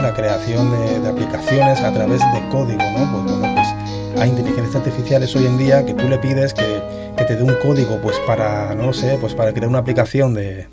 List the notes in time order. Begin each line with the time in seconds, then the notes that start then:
Already playing: G#3 B3 E4 B4 E5
0.00 G#2
0.28 E4, tambourine
0.42 tambourine
0.57 B2 C#4, tambourine
0.72 tambourine
0.86 C#3 B3, tambourine
1.02 tambourine
1.16 D#3 D#4 G4, tambourine
1.33 tambourine
1.47 C#4 D#5, tambourine
1.61 G#5
1.76 G3 B3 G5, tambourine
1.92 tambourine
2.05 C#4 A#4, tambourine
2.21 G#5, tambourine
2.35 A#2 D#4 A#5, tambourine
2.68 G4
2.79 G5, tambourine
2.95 G3 C#4, tambourine
3.12 tambourine
3.25 B3 C#4, tambourine
3.41 G5, tambourine
3.55 G#2 D#4 G#5, tambourine
3.71 tambourine
3.86 B3, tambourine
4.01 tambourine
4.13 G#3 B3, tambourine
4.31 tambourine
4.45 C#4 B4, tambourine
4.61 tambourine
4.74 D#3 D#4, tambourine
4.91 tambourine
5.06 D#4, tambourine
5.21 tambourine
5.34 G#3 C#4, tambourine
5.51 tambourine
5.65 B3, tambourine
5.96 G#2 C#5
6.28 D#4
6.56 G#3 B4 D#5, tambourine
6.87 B3
7.16 D#3 D#5
7.48 D#4 B4
7.76 G#3, tambourine
8.06 G#4 C#5
8.22 B4
8.36 C#3
8.68 E4
8.87 B4
8.96 G#3 G#4, tambourine
9.13 B4
9.27 B3
9.57 G#2
9.87 E4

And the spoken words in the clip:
La creación de, aplicaciones a través de código, ¿no? Pues bueno, pues hay inteligencias artificiales hoy en día que tú le pides que, que te dé un código, pues para, no sé, pues para crear una aplicación de,